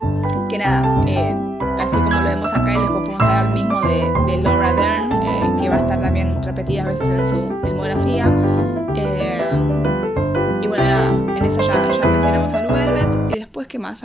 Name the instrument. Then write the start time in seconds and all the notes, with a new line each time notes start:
grand piano
Already playing: A4 A5
0.02 G1 G2
0.23 B4 G5 B5
0.35 G3 B3 F4
0.64 C2 C3 G4 G5
0.83 A4 A5
0.96 G1 G2
1.16 G4 E5 G5
1.29 G3 C4 E4
1.60 C2 C3 B4 B5
1.80 C5 C6
1.92 E2 E3 B4 B5
2.11 G#5 E6 G#6
2.26 E3 D4 E4
2.44 E5 E6
2.55 B1 B2 E5 E6
2.75 D5 B5 D6
2.87 E3 D4 E4
3.20 A1 A2 E5 C6 E6
3.52 G3 C4 E4
3.70 D5 D6
3.83 E2 E3 C5 C6
4.02 B4 B5
4.14 D#1 D#2 C5 C6
4.45 E2 E3 B4 B5
4.64 C5 C6
4.78 G#3 D4 E4 B4 B5
4.97 G#4 G#5
5.10 A1 A2 G3 C4 E4 A4 A5
5.27 B4 B5
5.41 F2 F3 G3 B3 D4 A4 A5
5.60 G4 G5
5.71 E1 E2 E4 C5 E5
6.04 E1 E2
6.35 C2
6.67 D1 D2
6.87 C5
7.00 C2 C3 A4
7.18 B4
7.31 G3 C4 E4 A4
7.50 G4
7.63 G1 G2 B4
7.83 A4
7.94 F#1 F#2 G4
8.13 E4
8.23 G1 G2 B3 D4 F4
8.43 G4
8.57 E3 A3 B3 F4
8.76 E4
8.88 D2 D3 G4
9.05 B4
9.20 E3 A3 B3 D5
9.39 G4 B4 E5
9.51 D2 D3
9.69 D5
9.84 F3 G3 B3 F4 G4 B4
10.03 A4
10.16 G1 G2 C5
10.35 F4 G4 B4
10.47 F3 G3 B3
10.78 C2 C3 C4 E4 G4
10.96 A4
11.09 E3 G3 C4
11.28 G4
11.40 G1 G2 A4
11.59 C5
11.73 E3 G3 C4 E4 G4 B4
11.90 C5
12.03 E2 E3 E4 G#4 B4
12.23 D5 E5 G#5
12.34 E3 D4
12.54 E5
12.68 B1 B2 G#4 B4 E5
12.86 G#4 B4 D5
13.00 G#1 G#2